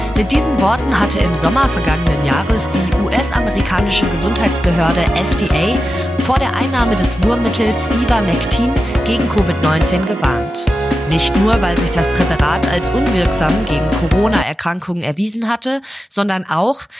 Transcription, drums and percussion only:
0.15 kick medium
0.15 snare medium
0.15 closed hi-hat medium
0.34 kick loud
0.34 closed hi-hat medium
0.58 snare loud
0.58 closed hi-hat medium
0.78 closed hi-hat medium
1.02 snare loud
1.02 closed hi-hat medium
1.20 kick medium
1.20 closed hi-hat medium
1.45 snare loud
1.45 closed hi-hat medium
1.63 kick medium
1.63 closed hi-hat medium
1.87 kick medium
1.87 snare medium
1.87 closed hi-hat medium
2.07 kick loud
2.07 closed hi-hat medium
2.31 snare loud
2.31 closed hi-hat medium
2.50 kick medium
2.50 closed hi-hat medium
2.74 snare loud
2.74 closed hi-hat medium
2.92 kick medium
2.92 closed hi-hat medium
3.16 snare loud
3.16 closed hi-hat medium
3.35 kick medium
3.35 closed hi-hat medium
3.59 kick medium
3.59 snare medium
3.59 closed hi-hat medium
3.78 kick loud
3.78 closed hi-hat medium
4.02 snare loud
4.02 closed hi-hat medium
4.22 closed hi-hat medium
4.45 snare loud
4.45 closed hi-hat medium
4.64 kick loud
4.64 closed hi-hat medium
4.88 snare loud
4.88 closed hi-hat medium
5.07 kick medium
5.07 closed hi-hat medium
5.31 kick medium
5.31 snare medium
5.31 closed hi-hat medium
5.50 kick loud
5.50 closed hi-hat medium
5.74 snare loud
5.74 closed hi-hat medium
5.94 closed hi-hat medium
6.18 snare loud
6.18 closed hi-hat medium
6.36 kick loud
6.36 closed hi-hat medium
6.60 snare loud
6.60 closed hi-hat medium
6.79 kick medium
6.79 closed hi-hat medium
7.03 kick medium
7.03 snare medium
7.03 closed hi-hat medium
7.23 kick loud
7.23 closed hi-hat medium
7.47 snare loud
7.47 closed hi-hat medium
7.66 closed hi-hat medium
7.90 snare loud
7.90 closed hi-hat medium
8.08 kick medium
8.08 closed hi-hat medium
8.33 snare loud
8.33 closed hi-hat medium
8.51 kick medium
8.51 closed hi-hat medium
8.76 kick medium
8.76 snare medium
8.76 closed hi-hat medium
8.95 kick loud
8.95 closed hi-hat medium
9.19 snare loud
9.19 closed hi-hat medium
9.38 kick medium
9.38 closed hi-hat medium
9.62 snare medium
9.62 closed hi-hat medium
9.81 kick medium
9.81 snare medium
9.81 crash medium
10.24 kick medium
10.24 snare loud
10.24 crash medium
10.67 kick loud
10.67 crash loud
10.91 snare loud
10.91 clap loud
10.91 ride medium
11.11 ride medium
11.34 snare loud
11.34 clap medium
11.34 ride medium
11.53 kick loud
11.53 ride medium
11.77 snare loud
11.77 clap medium
11.77 ride medium
11.96 ride medium
12.20 snare medium
12.20 clap loud
12.20 ride medium
12.39 kick loud
12.39 ride medium
12.63 snare loud
12.63 clap loud
12.63 ride medium
12.83 ride medium
13.06 snare loud
13.06 clap loud
13.06 ride medium
13.25 kick loud
13.25 ride medium
13.49 snare loud
13.49 clap loud
13.49 ride medium
13.69 ride medium
13.92 snare loud
13.92 clap medium
13.92 ride medium
14.11 kick loud
14.11 ride medium
14.35 snare loud
14.35 clap loud
14.35 ride medium

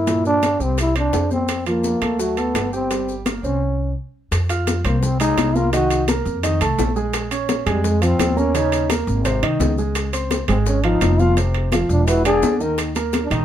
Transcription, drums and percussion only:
0.07 high bongo medium
0.07 high timbale medium
0.07 maracas medium
0.25 high bongo soft
0.25 maracas soft
0.43 high bongo soft
0.43 high conga medium
0.43 high timbale medium
0.43 low timbale medium
0.43 maracas medium
0.61 high conga soft
0.61 maracas soft
0.78 high bongo medium
0.78 high conga soft
0.78 high timbale medium
0.78 maracas medium
0.96 high bongo soft
0.96 high conga soft
0.96 high timbale medium
0.96 maracas soft
1.13 high bongo medium
1.13 low bongo medium
1.13 high conga soft
1.13 low timbale medium
1.13 maracas medium
1.31 high bongo soft
1.31 high conga medium
1.31 maracas soft
1.48 high bongo medium
1.48 high conga soft
1.48 high timbale medium
1.48 maracas medium
1.66 high conga soft
1.66 high timbale medium
1.66 maracas soft
1.84 high bongo soft
1.84 high conga medium
1.84 low timbale soft
1.84 maracas medium
2.01 high conga medium
2.01 high timbale medium
2.01 maracas soft
2.19 high bongo medium
2.19 high conga soft
2.19 maracas medium
2.37 high conga soft
2.37 high timbale medium
2.37 maracas soft
2.55 high bongo medium
2.55 low bongo medium
2.55 high timbale medium
2.55 low timbale medium
2.55 maracas medium
2.73 maracas soft
2.91 high bongo medium
2.91 high conga soft
2.91 high timbale medium
2.91 maracas medium
3.08 high bongo soft
3.08 high conga soft
3.08 maracas soft
3.26 high bongo medium
3.26 high conga medium
3.26 high timbale medium
3.26 low timbale soft
3.26 maracas medium
3.44 high conga soft
3.44 maracas soft
4.32 high bongo medium
4.32 high conga soft
4.32 high timbale medium
4.32 maracas medium
4.49 high bongo soft
4.49 high conga soft
4.49 high timbale medium
4.49 maracas medium
4.67 high bongo medium
4.67 high conga medium
4.67 high timbale medium
4.67 maracas medium
4.85 high conga soft
4.85 low conga medium
4.85 high timbale medium
4.85 maracas soft
5.03 high bongo medium
5.03 high conga soft
5.03 low conga medium
5.03 maracas medium
5.20 high bongo soft
5.20 high timbale medium
5.20 maracas medium
5.37 high bongo soft
5.37 low bongo medium
5.37 high conga medium
5.37 high timbale medium
5.37 maracas medium
5.55 high bongo soft
5.55 high conga medium
5.55 maracas soft
5.73 high bongo medium
5.73 high timbale medium
5.73 maracas medium
5.90 high bongo soft
5.90 high conga soft
5.90 high timbale medium
5.90 maracas medium
6.08 high bongo medium
6.08 high conga loud
6.08 high timbale medium
6.08 maracas medium
6.26 high conga soft
6.26 maracas soft
6.43 high bongo medium
6.43 high conga soft
6.43 high timbale medium
6.43 maracas medium
6.61 high bongo soft
6.61 high conga soft
6.61 high timbale medium
6.61 maracas medium
6.79 high bongo soft
6.79 low bongo medium
6.79 high conga medium
6.79 low timbale medium
6.79 maracas medium
6.96 high bongo soft
6.96 maracas soft
7.13 high bongo medium
7.13 high conga soft
7.13 high timbale medium
7.13 maracas medium
7.31 high bongo soft
7.31 high conga soft
7.31 high timbale medium
7.31 maracas medium
7.49 high bongo medium
7.49 high conga loud
7.49 high timbale medium
7.49 maracas medium
7.66 high conga soft
7.66 low conga medium
7.66 high timbale medium
7.66 maracas soft
7.84 high bongo medium
7.84 high conga soft
7.84 low conga medium
7.84 maracas medium
8.02 high bongo soft
8.02 high conga soft
8.02 high timbale medium
8.02 maracas medium
8.19 high bongo soft
8.19 low bongo medium
8.19 high conga medium
8.19 high timbale medium
8.19 low timbale medium
8.19 maracas medium
8.37 high bongo soft
8.37 high conga medium
8.37 maracas soft
8.55 high bongo medium
8.55 high timbale medium
8.55 maracas medium
8.72 high bongo soft
8.72 high conga soft
8.72 high timbale medium
8.72 maracas medium
8.90 high bongo medium
8.90 high conga loud
8.90 high timbale medium
8.90 maracas medium
9.08 high conga soft
9.08 maracas soft
9.25 high bongo medium
9.25 high conga soft
9.25 high timbale medium
9.25 maracas medium
9.43 high bongo soft
9.43 high conga soft
9.43 high timbale loud
9.60 high bongo soft
9.60 low bongo medium
9.60 high conga medium
9.60 low timbale medium
9.60 maracas medium
9.78 high bongo soft
9.78 high conga soft
9.78 maracas soft
9.95 high bongo medium
9.95 high conga soft
9.95 high timbale medium
9.95 maracas medium
10.13 high bongo soft
10.13 high conga soft
10.13 high timbale medium
10.13 maracas medium
10.31 high bongo medium
10.31 high conga loud
10.31 high timbale medium
10.31 maracas medium
10.48 high conga soft
10.48 low conga medium
10.48 high timbale medium
10.48 maracas soft
10.66 high bongo medium
10.66 high conga soft
10.66 maracas medium
10.84 high bongo soft
10.84 high timbale medium
11.01 high bongo soft
11.01 low bongo medium
11.01 high conga medium
11.01 high timbale medium
11.01 maracas medium
11.19 high bongo soft
11.19 high conga medium
11.19 maracas soft
11.37 high bongo medium
11.37 high conga soft
11.37 high timbale medium
11.37 maracas medium
11.54 high bongo soft
11.54 high conga soft
11.54 high timbale medium
11.72 high bongo medium
11.72 high conga medium
11.72 high timbale medium
11.72 maracas medium
11.89 high conga soft
11.89 maracas soft
12.07 high bongo medium
12.07 high conga soft
12.07 high timbale medium
12.07 maracas medium
12.25 high bongo soft
12.25 high conga soft
12.25 high timbale medium
12.25 maracas medium
12.43 high bongo soft
12.43 low bongo medium
12.43 high conga medium
12.43 low timbale medium
12.43 maracas medium
12.60 high bongo soft
12.60 high conga soft
12.60 maracas soft
12.78 high bongo medium
12.78 high conga soft
12.78 high timbale medium
12.78 maracas medium
12.95 high bongo soft
12.95 high conga soft
12.95 high timbale medium
12.95 maracas medium
13.13 high bongo medium
13.13 high conga loud
13.13 high timbale medium
13.13 maracas medium
13.31 high conga soft
13.31 low conga medium
13.31 high timbale medium
13.31 maracas soft

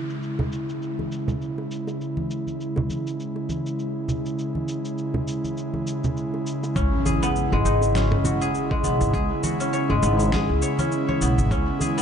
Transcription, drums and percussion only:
0.10 shaker soft
0.23 shaker soft
0.39 high bongo medium
0.39 low conga medium
0.52 shaker medium
0.69 shaker soft
0.82 shaker soft
0.99 high bongo soft
0.99 high conga soft
1.12 shaker medium
1.28 low conga medium
1.28 shaker soft
1.42 shaker soft
1.58 high bongo soft
1.71 shaker medium
1.87 high bongo medium
1.87 shaker soft
2.01 shaker soft
2.17 high conga medium
2.31 shaker medium
2.47 high conga soft
2.47 shaker soft
2.61 shaker soft
2.76 high bongo medium
2.76 low conga medium
2.90 high conga medium
2.90 shaker medium
3.07 shaker soft
3.20 shaker soft
3.36 high bongo soft
3.49 high conga medium
3.49 shaker medium
3.66 shaker soft
3.79 shaker soft
4.08 low conga medium
4.08 shaker medium
4.26 shaker soft
4.39 shaker soft
4.55 high conga medium
4.68 shaker medium
4.85 shaker soft
4.98 shaker soft
5.14 high bongo medium
5.14 low conga medium
5.28 shaker medium
5.44 high conga soft
5.44 shaker soft
5.57 shaker soft
5.74 high bongo soft
5.74 high conga medium
5.87 shaker medium
6.04 low conga medium
6.04 shaker soft
6.17 shaker soft
6.34 high bongo soft
6.47 shaker medium
6.63 high bongo medium
6.63 shaker soft
6.76 kick loud
6.76 shaker soft
7.05 high bongo medium
7.05 high conga medium
7.05 shaker medium
7.23 shaker soft
7.36 shaker soft
7.53 high bongo medium
7.65 shaker medium
7.81 high bongo medium
7.81 shaker soft
7.95 snare medium
7.95 shaker soft
8.11 mid tom medium
8.11 high bongo medium
8.24 high conga medium
8.24 low conga medium
8.24 shaker medium
8.42 shaker soft
8.55 shaker soft
8.71 kick loud
8.71 high bongo medium
8.84 high conga medium
8.84 shaker medium
9.01 low conga medium
9.01 shaker soft
9.14 kick loud
9.14 shaker soft
9.43 high bongo soft
9.43 high conga medium
9.43 shaker medium
9.60 shaker soft
9.73 shaker soft
9.89 high bongo medium
10.03 shaker medium
10.19 high bongo medium
10.19 shaker soft
10.32 kick loud
10.32 snare medium
10.32 shaker soft
10.62 shaker medium
10.79 high conga medium
10.79 shaker soft
10.92 shaker soft
11.09 high conga medium
11.22 shaker medium
11.38 high conga soft
11.38 shaker soft
11.51 kick loud
11.51 shaker soft
11.79 high bongo soft
11.79 high conga medium
11.79 shaker medium
11.98 shaker soft

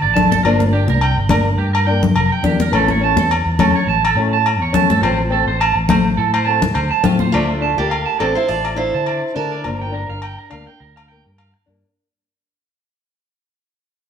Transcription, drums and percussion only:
0.16 low conga medium
0.32 high conga medium
0.45 low agogo medium
0.60 high conga medium
0.88 high conga medium
1.01 low agogo medium
1.29 high conga medium
1.29 low conga medium
1.29 low agogo medium
1.75 low agogo medium
2.03 low conga medium
2.16 low agogo medium
2.44 low conga medium
2.60 high conga medium
2.73 low agogo medium
2.88 high conga medium
3.17 high conga medium
3.31 low agogo medium
3.59 high conga medium
3.59 low conga medium
3.59 low agogo medium
4.05 low agogo medium
4.46 low agogo medium
4.74 low conga medium
4.90 high conga medium
5.03 low agogo medium
5.61 low agogo medium
5.89 high conga medium
5.89 low conga medium
5.89 low agogo medium
6.34 low agogo medium
6.62 low conga medium
6.75 low agogo medium
7.04 low conga medium
7.19 high conga medium
7.34 low agogo medium
7.91 low agogo medium
8.20 low agogo medium
8.65 low agogo medium
9.06 low agogo medium
9.64 low agogo medium
10.22 low agogo medium
10.51 low agogo medium
10.97 low agogo medium
11.38 low agogo medium

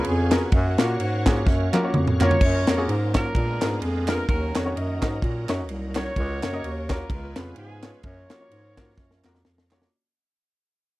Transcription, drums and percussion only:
0.04 ride medium
0.31 snare loud
0.31 clap medium
0.31 ride medium
0.52 kick loud
0.52 ride medium
0.78 snare loud
0.78 clap loud
0.78 ride medium
1.00 ride medium
1.26 kick loud
1.26 snare loud
1.26 clap loud
1.26 ride soft
1.47 kick loud
1.47 snare medium
1.74 clap medium
1.74 high tom medium
1.94 mid tom medium
2.07 mid tom loud
2.21 clap loud
2.21 floor tom loud
2.31 floor tom loud
2.41 kick loud
2.41 crash loud
2.67 snare loud
2.67 clap medium
2.67 ride medium
2.89 ride medium
3.15 kick medium
3.15 snare loud
3.15 clap loud
3.15 ride soft
3.35 kick loud
3.35 ride medium
3.62 snare loud
3.62 clap loud
3.62 ride medium
3.82 ride medium
4.08 snare loud
4.08 clap loud
4.08 ride medium
4.29 kick loud
4.29 ride medium
4.55 snare loud
4.55 clap loud
4.55 ride medium
4.77 ride medium
5.02 kick medium
5.02 snare loud
5.02 clap loud
5.02 ride soft
5.22 kick loud
5.22 ride medium
5.49 snare loud
5.49 clap loud
5.49 ride medium
5.69 ride medium
5.95 snare loud
5.95 clap medium
5.95 ride medium
6.16 kick loud
6.16 ride medium
6.43 snare loud
6.43 clap loud
6.43 ride medium
6.64 ride medium
6.90 kick loud
6.90 snare loud
6.90 clap loud
6.90 ride soft
7.10 kick loud
7.10 ride medium
7.36 snare loud
7.36 clap loud
7.36 ride medium
7.56 ride medium
7.82 snare loud
7.82 clap loud
7.82 ride medium
8.03 kick loud
8.03 ride medium
8.30 snare loud
8.30 clap loud
8.30 ride medium
8.51 ride medium
8.77 kick medium
8.77 snare loud
8.77 clap loud
8.77 ride soft
8.97 kick loud
8.97 snare medium
9.11 snare medium
9.24 snare medium
9.24 clap loud
9.35 snare medium
9.45 snare medium
9.58 snare medium
9.71 snare loud
9.71 clap loud
9.82 snare loud

